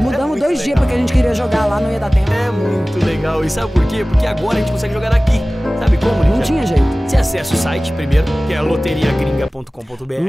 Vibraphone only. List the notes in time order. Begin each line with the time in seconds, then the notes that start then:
Already playing: B4
0.03 C#5
0.41 C#5
0.78 C#5
1.15 D#5
1.90 C#5
2.27 B4
2.50 G#4
2.60 C#5
2.65 B4
3.40 C#5
3.77 C5
4.15 D#5
4.90 E5
5.27 C5
5.50 B4
5.65 D5
6.01 E5
6.39 F#5
7.14 E5
7.37 D5
7.52 C#5
8.13 B4
8.27 A#4
8.50 B4
8.66 C5
9.40 D5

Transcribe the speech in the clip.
É Mudamos muito dois dias legal. porque a gente queria jogar lá, não ia dar tempo. é muito legal. E sabe por quê? Porque agora a gente consegue jogar aqui. Sabe como, Lídia? Não tinha jeito. Você acessa o site primeiro, que é loteriagringa.com.br.